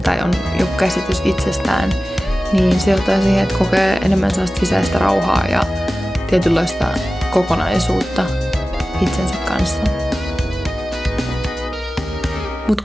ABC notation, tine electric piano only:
X:1
M:4/4
L:1/16
Q:1/4=113
K:C#dor
V:1 name="Tine electric piano"
[B,DEGc]3 [B,DEGc]3 [B,DEGc]4 [B,DEGc]4- [B,DEGc] z | [B,DFGc]3 [B,DFGB]3 [B,DFGB]4 [B,DFGc]4- [B,DFGc] z | [B,DEGd]3 [B,DEGd]3 [B,DEGd]4 [B,EGdg]4 [^B,DFGd]2- | [^B,DFGd]2 z [B,DFGd]3 [B,DFGd]4 [B,DFGd]4- [B,DFGd] z |
[B,DEGc]3 [B,DEGc]3 [B,DEGA]4 [B,DEGc]4- [B,DEGc] z | [B,DFGd]3 [B,DFGd]3 [B,DFGd]2 z2 [CD=GAd]2 [CDGAd]2 z2 |]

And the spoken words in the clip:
tai on joku käsitys itsestään, niin se johtaa siihen, että kokee enemmän sellaista sisäistä rauhaa ja tietynlaista kokonaisuutta itsensä kanssa. Mutta